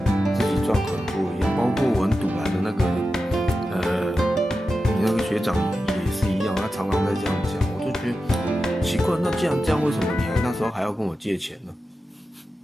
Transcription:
0.06 G2 B2 D3 G3 B3 E4 G4, cajon bass
0.24 D4, cajon slap
0.40 D3 G3 B3 G4 A4, cajon slap
0.57 B3, cajon bass
0.74 G4, muted nylon-string guitar stroke, cajon bass
0.82 B2 D3 G3 B3 G4
0.87 B2 D3 G3 B3 G4 A4
0.91 G2 B2 D3 G3 B3 D4 G4
0.98 G4
1.08 D3 G3 B3 F#4 G4, cajon slap
1.25 D3 G3 B3 G4
1.42 G2 B2 D3 G3 B3 E4 G4, cajon bass, cajon slap
1.60 B3, cajon slap
1.76 D3 G3 B3 D4 G4, cajon slap
1.94 cajon bass
2.11 muted nylon-string guitar stroke, cajon bass
2.18 B2 D3 G3 B3 G4
2.23 B2 D3 G3 B3 G4
2.27 G2 B2 D3 G3 B3 G4
2.45 G2 D3 G3 B3 G4, cajon slap
2.62 F#2 D3 G3 B3 G4, cajon slap
2.79 F2 C3 F3 A3 C4 F4, cajon bass
2.83 F4
2.96 F3 A3 C4 F4
3.13 F3, muted nylon-string guitar stroke, cajon slap
3.31 F3 A3 C4 F4, cajon bass
3.48 F2 C3 F3 A3 C4 F4, cajon bass
3.65 F3 A3 C4 F4
3.83 A4, muted nylon-string guitar stroke, cajon slap
4.00 F3 A3 C4 F4
4.17 F2 C3 F3 A3 C4 F4 C5, cajon bass, cajon slap
4.34 F3 A3 C4 F4 D5
4.51 A3, muted nylon-string guitar stroke, cajon slap
4.68 F3 A3 C4 F4 C5, cajon bass
4.85 F2 C3 F3 A3 C4 F4 A4, cajon bass
5.02 F3 A3 C4 F4
5.19 F4, muted nylon-string guitar stroke, cajon slap
5.37 F3 A3 C4 F4, cajon slap
5.53 G2 B2 D3 G3 B3 G4 A4, cajon bass, cajon slap
5.71 D3 G3 B3 G4 B4
5.88 D3 G3 B3 D4 G4 C#5, cajon slap
6.05 D3 G3 B3 G4, cajon bass
6.22 B4, muted nylon-string guitar stroke, cajon bass
6.40 C#5
6.57 B4, cajon slap
6.74 D3 G3 B3 G4, cajon slap
6.91 G2 B2 D3 G3 B3 G4 A4, cajon bass, cajon slap
7.08 D3 G3 B3 G4
7.15 G4
7.26 D3 G3 B3 G4 B4, cajon slap
7.43 D3 G3 B3 G4 A4, cajon bass
7.60 G4, muted nylon-string guitar stroke, cajon bass
7.79 D4
7.95 cajon slap
8.12 D3 G3 B3 G4
8.29 F2 C3 F3 A3 C4 E4 F4, cajon bass
8.37 C3 F3 A3 C4 F4
8.42 C3 F3 A3 C4 F4
8.46 F2 C3 F3 A3 C4 D4 F4, cajon slap
8.64 F3 A3 C4 F4, cajon slap
8.82 A3, cajon bass
8.99 A4, muted nylon-string guitar stroke, cajon bass
9.25 G#4
9.33 F3 A3 C4 F4, cajon slap
9.50 F3 A3 C4 F4 A4
9.67 E2 A2 E3 A3 B3 E4, cajon bass, cajon slap
9.71 B3
9.76 A2 E3 A3 B3 E4
9.80 A2 E3 A3 B3 E4
9.84 E2 A2 E3 A3 B3 E4, cajon slap
10.01 E3 A3 B3 E4 A4, cajon slap
10.10 B4
10.18 cajon bass
10.28 C5
10.36 B3 B4, muted nylon-string guitar stroke, cajon bass
10.45 A4
10.55 B3
10.63 G#4

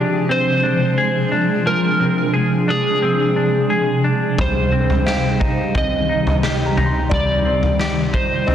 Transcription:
Already playing: C3 F3 G#3 C4 D4 G4 G#4
0.29 C4 C5
0.63 D4
0.98 G#4
1.32 D4
1.66 F3 A#4
2.00 C4
2.34 G#4
2.68 D4 G#4
3.02 C4
3.36 D4
3.70 G#4
4.04 D4
4.38 D#3 G3 D#4 G4 C5, kick, floor tom
4.72 C4
4.90 floor tom
5.06 G4 F5, snare
5.40 D#4, kick
5.75 C4 D#5, kick, floor tom
6.09 D#4
6.27 floor tom
6.43 G4 G5, snare
6.66 A#5
6.77 D#4, floor tom
6.86 C6
7.09 G3 F4 D5, kick, floor tom
7.45 C4
7.63 floor tom
7.79 G4, snare
8.13 D#4 C5, kick
8.47 C4 D#5, floor tom

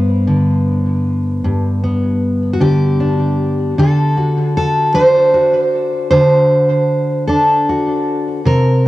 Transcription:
Already playing: G2 B3 B4
0.27 D3
1.44 G2
1.84 B3
2.53 F#4
2.60 D3 G4
3.00 D4
3.78 D3 A4
4.17 F#4
4.57 A4
4.94 D4 C5
5.34 F#4
6.11 D3 C5
7.27 D4 A4
7.69 F#4
8.45 C3 A#4

